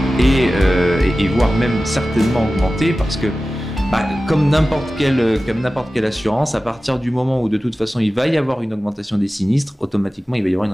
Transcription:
Already playing: C2 C3 D3 G3 A3 C4 E4 A4
0.21 F1 F2 C3 F3 C4 G4 A4, kick
0.61 A4, kick, crash
1.00 D1 D2 A2 D3 A3 E4, kick
1.40 A1 A2 E3 A3, kick, crash
1.79 D1 D2 A2 D3
2.19 snare, crash
2.58 G1 G2 D3 G3, kick
2.98 D1 D2 A2 D3, kick, crash
3.77 C2 C3 G3 C4 A5, kick, crash
3.96 G#5
4.18 G5
4.37 A5
4.56 F2 F3 C4 F4 F5, kick, crash
4.76 D5
4.96 F5
5.17 C5
5.35 C2 C3 G3 C4 A4, kick, snare, crash
5.57 C5
5.77 G4
5.97 F4
6.15 A#1 A#2 F3 A#3 G4, kick, crash
6.38 D4
6.54 D2 D3 A3 D4, kick
6.95 kick, crash
7.34 C2 C3 G3 C4, kick
7.73 G2 G3 D4 G4, kick, crash
8.13 D2 D3 A3 D4
8.52 snare, crash
8.92 F2 F3 C4 F4, kick
9.32 high tom
9.53 snare
9.71 C2 C3 G3 C4, mid tom
9.91 floor tom

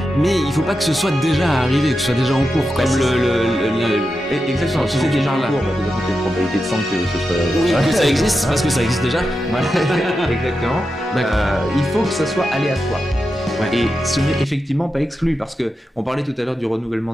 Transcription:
Already playing: F#1 F#3 F#4 G#4 C#5 G#5
0.26 C#4
0.62 G#3
0.98 G#4
1.33 F#1 C#4
1.69 G#3
2.04 C#4
2.40 E1 G#3
2.76 F#1 F#3 F#5
3.12 C#4
3.48 G#3
3.84 G#4
4.20 C#4
4.55 F#1 G#3
4.92 C#4
5.26 G#3
5.61 F#1 F#3 A#4 D#5 A#5
5.98 D#4
6.34 A#3
6.69 F#4
7.05 F#1 D#4
7.41 A#3
7.77 D#4
8.13 F#1 A#3
8.48 E1 F#3 E5 G#5
8.84 E4
9.20 B3
9.56 G#4
9.91 E4
10.26 E1 B3
10.62 E4
10.98 B3
11.33 F#1 F#3 G#4 C#5, kick, closed hi-hat
11.69 C#4
12.04 G#3, snare, closed hi-hat
12.42 G#4
12.76 F#1 B3, closed hi-hat
12.95 C#4
13.12 G#3, kick
13.47 C#4, snare, closed hi-hat
13.82 E1 G#3
14.19 F#1 F#3, closed hi-hat

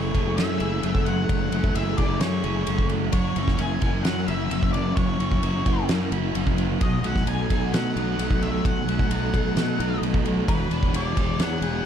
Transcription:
Already playing: F#1 E3 F#3 A3 E4 G#4 C#5
0.14 F#1 E4 G#4, kick, ride
0.36 F#2 F#3 A3 C#4 E5, snare, ride
0.60 F#1 E4 G#4, ride
0.83 F#1 F#3 A3, ride
0.95 kick
1.05 E3 F#3 A3 F#5, ride
1.29 F#1 E3 F#3, kick, ride
1.52 F#1 E3 A3, ride
1.64 kick
1.75 F#1 A3 E4 G#4 E5, ride
1.97 F#1 E4 G#4 D5, kick, ride
2.21 F#2 F#3 A3 C#4 C#5, snare, ride
2.44 F#1 E4 G#4, ride
2.67 F#1 F#3 A3, ride
2.78 kick
2.89 E3 F#3 A3, ride
3.12 F#1 E3 F#3 C#5, kick, ride
3.36 F#1 E3 C#4, ride
3.48 kick, snare
3.57 F#1 A#3 E4 A#4 G#5, ride
3.82 F#1 E4 F#4 A#4, kick, ride
4.03 F#2 F#3 C#4 F#5, snare, ride
4.27 F#1 E4 F#4 E5, ride
4.51 F#1 F#3 A#3 C#4, ride
4.63 kick
4.73 E3 F#3 C#4 D5, ride
4.96 F#1 E3 F#3 C#5, kick, ride
5.20 F#1 E3 C#4, ride
5.32 kick
5.42 F#1 A#3 E4 A#4, ride
5.66 F#1 E4 F#4 A#4, kick, ride
5.89 F#2 F#3 C#4, snare, ride
6.12 F#1 E4 F#4, ride
6.35 F#1 F#3 A#3 C#4, ride
6.47 kick
6.58 E3 F#3 C#4, ride
6.81 B1 B2 F#3 D#5, kick, ride
7.03 B1 F#3 A3 F#5, ride
7.16 kick, snare
7.27 B1 A3 D#4 A4 G#5, ride
7.50 B1 D#4 F#4 A4, kick, ride
7.73 B2 F#3 A3 D#4 F#5, snare, ride
7.96 B1 D#4 F#4, ride
8.19 B1 F#3 A3, ride
8.30 kick
8.42 F#3 A3 E5, ride
8.65 B1 B2 F#3 F#5, kick, ride
8.88 B1 F#3 A3, ride
8.99 kick
9.10 B1 A3 D#4 A4, ride
9.34 B1 D#4 F#4 A4, kick, ride
9.56 B2 F#3 A3 D#4, snare, ride
9.80 B1 D#4 F#4, ride
10.02 B1 F#3 A3, ride
10.14 kick
10.25 F#3 A3, ride
10.48 E1 E3 F#3 B4, kick, ride
10.71 E1 F#3 D4, ride
10.83 kick
10.94 E1 G#4 C#5 D5, ride
11.17 E1 G#4 C#5, kick, ride
11.39 E2 B3 D4 F#5, snare, ride
11.62 E1 G#4, ride

